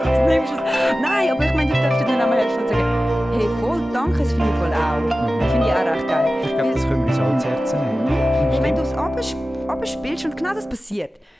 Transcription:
X:1
M:4/4
L:1/16
Q:1/4=89
K:Cmix
V:1 name="Electric slide guitar"
z4 a b a g e g e d c2 B2- | B8- B2 z4 f B | G _e B G e B G2 =E4 z4 | z16 |]
V:2 name="Twelve-string acoustic guitar"
[C,E,G,CEc]2 [G,CEc]2 [C,E,G,CEc] [G,CEc] [G,CEc] [G,CEc]2 [G,CEc] [G,CEc] [G,CEc] [C,E,G,CEc]2 [G,CEc]2 | [B,,F,B,DFB]2 [B,DFB]2 [B,,F,B,DFB] [B,DFB] [B,DFB] [B,DFB]2 [B,DFB] [B,DFB] [B,DFB] [B,,F,B,DFB]2 [B,DFB] [B,DFB] | [C,E,G,DEc]2 [G,DEc]2 [C,E,G,DEc] [G,DEc] [G,DEc] [G,DEc]2 [G,DEc] [G,DEc] [G,DEc] [C,E,G,DEc]2 [G,DEc]2 | [C,E,G,DEc]16 |]
V:3 name="Clean electric guitar" clef=bass
[C,E,G,CE]8- [C,E,G,CE]2 [C,E,G,CE]2 [C,E,G,CE]4 | [B,,D,B,DF]8- [B,,D,B,DF]2 [B,,D,B,DF]2 [B,,D,B,DF]4 | [C,E,G,DE]8- [C,E,G,DE]2 [C,E,G,DE]2 [C,E,G,DE]4 | [C,E,G,DE]16 |]
V:4 name="Fingered electric bass" clef=bass
C,,2 z6 C,,2 C,2 z4 | B,,,8 D,,8 | C,,2 z6 C,,2 C,2 z4 | C,,16 |]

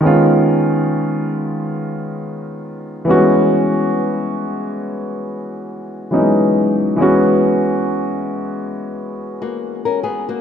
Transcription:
X:1
M:4/4
L:1/16
Q:"Swing 16ths" 1/4=69
K:C#dor
V:1 name="Nylon-string guitar"
z16 | z16 | z8 z3 [A,F]2 [CA] [B,G] [A,F] |]
V:2 name="Grand piano"
[D,G,B,C^E]12- [D,G,B,CE]2 [=E,=G,^G,B,CF]2- | [E,=G,^G,B,CF]12 [E,F,G,B,CD]4 | [E,G,B,CF]16 |]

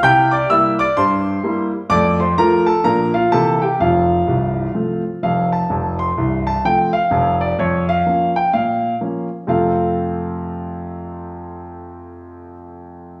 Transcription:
X:1
M:4/4
L:1/8
Q:"Swing" 1/4=127
K:F
V:1 name="Grand piano"
[gg'] [dd'] [ee'] [dd'] [cc']3 z | [dd'] [cc'] [Bb] [Aa] [Bb] [Ff] [Aa] [Gg] | [Ff]6 f a- | a c'2 a g f2 d |
_d f2 g f2 z2 | [F,,C,A,CFAf]8- | [F,,C,A,CFAf]8 |]
V:2 name="Grand piano" clef=bass
[C,E]2 [G,B,E]2 G,,2 [G,B,E]2 | [F,,A,]2 [F,A,F]2 [B,,F,B,D]2 [C,E,B,CE]2 | [F,,,F,,]2 [C,,,C,,]2 [F,A,C]2 [F,,,F,,]2 | [F,,,F,,]2 [C,,,C,,]2 [F,A,C]2 [F,,,F,,]2 |
F,,2 [F,B,_D]2 B,,2 [F,B,D]2 | z8 | z8 |]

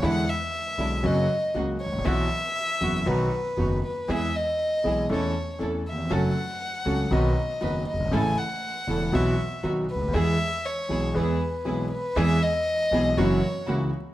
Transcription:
X:1
M:4/4
L:1/16
Q:1/4=119
K:E
V:1 name="Violin"
f2 e6 d4 z2 c2 | e8 B6 B2 | e2 d6 c4 z2 e2 | f8 d6 d2 |
g2 f6 e4 z2 B2 | e4 c4 B6 B2 | e2 d6 c4 z4 |]
V:2 name="String section"
[G,=DE]2 z4 [G,DE]2 [^A,CF]2 z2 [A,CF]2 z2 | [B,EF]2 z4 [B,EF]2 [B,DF]2 z2 [B,DF]2 z2 | [B,EG]2 z4 [B,EG]2 [CEA]2 z2 [CEA]2 z2 | [CFA]2 z4 [CFA]2 [DFB]2 z2 [DFB]2 z2 |
[CEA]2 z4 [CEA]2 [B,EF]2 z2 [B,DF]2 z2 | [B,EG]2 z4 [B,EG]2 [B,EG]2 z2 [B,EG]2 z2 | [B,EG]2 z4 [B,EG]2 [^A,EF]2 z2 [A,EF]2 z2 |]
V:3 name="Grand piano" clef=bass
[E,,=D,E,G,B,E]2 z4 [B,,,B,,D,G,B,E]2 [F,,C,F,^A,F]2 z2 [C,,C,F,A,F]2 z/2 G,,,/2 =A,,,/2 ^A,,,/2 | [B,,,B,,E,F,B,F]2 z4 [F,,,F,,E,F,B,F]2 [B,,,B,,D,F,B,F]2 z2 [F,,,F,,D,F,B,F]2 z2 | [E,,E,G,B,G]2 z4 [B,,,B,,E,G,B,G]2 [E,,E,A,CA]2 z2 [E,,E,A,CA]2 z/2 D,,/2 E,,/2 =F,,/2 | [F,,F,A,CA]2 z4 [C,,C,F,A,CA]2 [B,,,B,,D,F,B,F]2 z2 [F,,,F,,D,F,B,F]2 z/2 F,,,/2 =G,,,/2 ^G,,,/2 |
[A,,,A,,C,E,A,E]2 z4 [E,,,E,,C,E,A,E]2 [B,,,B,,E,F,B,F]2 z2 [B,,,B,,D,F,B,F]2 z/2 C,,/2 =D,,/2 ^D,,/2 | [E,,E,G,B,G]2 z4 [B,,,B,,E,G,B,G]2 [E,,E,G,B,G]2 z2 [B,,,B,,E,G,B,G]2 z2 | [E,,E,G,B,G]2 z4 [B,,,B,,E,G,B,G]2 [F,,E,F,^A,CF]2 z2 [C,,C,E,A,CF]2 z2 |]
V:4 name="Upright bass" clef=bass
E,,3/2 z4 z/2 B,,,3/2 z/2 F,,,3/2 z2 z/2 C,,3/2 z G,,,/2 A,,,/2 ^A,,,/2 | B,,,3/2 z4 z/2 F,,,3/2 z/2 B,,,3/2 z2 z/2 F,,,3/2 z2 z/2 | E,,3/2 z4 z/2 B,,,3/2 z/2 E,,3/2 z2 z/2 E,,3/2 z2 z/2 | F,,,3/2 z4 z/2 C,,3/2 z/2 B,,,3/2 z2 z/2 F,,,3/2 z F,,,/2 =G,,,/2 ^G,,,/2 |
A,,,3/2 z4 z/2 E,,,3/2 z/2 B,,,3/2 z2 z/2 B,,,3/2 z C,,/2 =D,,/2 ^D,,/2 | E,,3/2 z4 z/2 B,,,3/2 z/2 E,,3/2 z6 z/2 | E,,3/2 z4 z/2 B,,,3/2 z/2 F,,,3/2 z2 z/2 C,,3/2 z2 z/2 |]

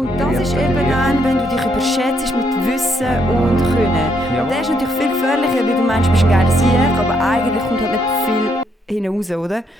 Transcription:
X:1
M:3/4
L:1/16
Q:1/4=63
K:Fm
V:1 name="Violin section"
f12 | f12- | f12 |]
V:2 name="Violin section"
A, C F A F C A, C F A F C | A, C F A F C A, C F A F C | A, C F A F C A, C F A F C |]
V:3 name="Viola section"
C12 | C12- | C12 |]
V:4 name="Cello section" clef=bass
F,,4 z8 | F,,4 z8 | F,,4 z8 |]
V:5 name="Double bass section" clef=bass
F,,,4 z8 | F,,,4 z8 | F,,,4 z8 |]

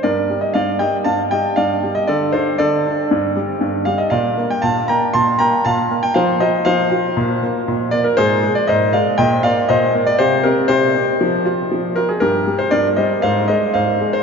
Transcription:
X:1
M:4/4
L:1/16
Q:1/4=118
K:Gm
V:1 name="Grand piano"
[Bd]3 e [df]2 [eg]2 [fa]2 [eg]2 [df]3 e | [Ad]2 [Ac]2 [Ad]8- [Ad]2 f e | [df]3 g [fa]2 [gb]2 [ac']2 [gb]2 [fa]3 g | [cf]2 [ce]2 [cf]8- [cf]2 d B |
[K:Ablyd] [Ac]3 d [ce]2 [df]2 [eg]2 [df]2 [ce]3 d | [Gc]2 [GB]2 [Gc]8- [Gc]2 B A | [GB]3 c [Bd]2 [ce]2 [cf]2 [ce]2 [cf]3 c |]
V:2 name="Grand piano" clef=bass
G,,2 G,2 G,,2 G,2 G,,2 G,2 G,,2 G,2 | D,2 D2 D,2 D2 G,,2 G,2 G,,2 G,2 | B,,2 B,2 B,,2 B,2 B,,2 B,2 B,,2 B,2 | F,2 F2 F,2 F2 B,,2 B,2 B,,2 B,2 |
[K:Ablyd] A,,2 A,2 A,,2 A,2 B,,2 B,2 B,,2 B,2 | C,2 C2 C,2 C2 F,2 F2 F,2 F2 | G,,2 G,2 G,,2 G,2 A,,2 A,2 A,,2 A,2 |]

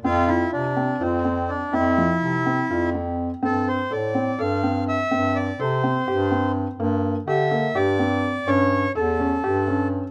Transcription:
X:1
M:7/8
L:1/8
Q:1/4=125
K:Gdor
V:1 name="Accordion"
F E D2 C2 D | E4- E z2 | A c d2 f2 e- | e d c4 z |
z2 e2 d3 | ^c2 A4 z |]
V:2 name="Felt piano"
C F2 C F C2 | C F,2 C F C2 | C2 A C A C2 | C2 A C G C2 |
B,2 G B, G C2 | ^C2 A C G C2 |]
V:3 name="Bass clarinet" clef=bass
F,,2 C,2 F,,3 | F,,2 C,2 F,,3 | G,,2 A,,2 G,,3 | G,,2 C,2 G,,3 |
G,,2 D,2 G,,3 | G,,2 E,,2 G,,3 |]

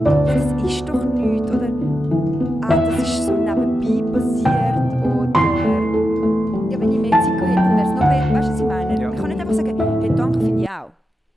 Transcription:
X:1
M:3/4
L:1/8
Q:1/4=68
K:Em
V:1 name="Felt piano"
d4- d z | e4 g2 | c'4 a g | f4 e2 |]
V:2 name="Felt piano"
(3D,, B, F (3B, A, B, (3D, E, B, | (3E,, B, G (3B, A, B, (3B,, C, B, | (3E,, A, A (3A, G, A, (3E, F, A, | (3D,, A, A (3A, G, A, (3A,, B,, A, |]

